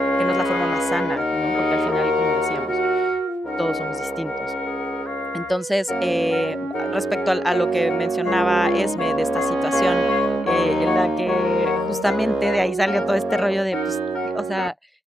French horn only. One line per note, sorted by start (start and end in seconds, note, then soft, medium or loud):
0.00 1.18 C#4 loud
1.16 1.91 D#4 loud
1.89 2.48 A#4 loud
2.49 2.67 G#4 medium
2.67 3.29 F#4 loud
3.27 3.48 F4 medium
3.46 3.98 D#4 medium
4.26 5.43 C#4 medium
5.89 6.75 C#4 medium
6.73 7.52 G#4 loud
7.51 8.26 F#4 loud
8.25 8.46 F4 loud
8.44 8.61 F#4 loud
8.62 8.81 F4 loud
8.80 8.98 D#4 loud
8.99 10.43 C#4 loud
10.46 11.25 D#4 loud
11.26 12.03 A#4 loud
12.04 12.67 G#4 loud
12.66 12.85 F#4 loud
12.86 13.40 G#4 medium
13.72 14.68 F#4 medium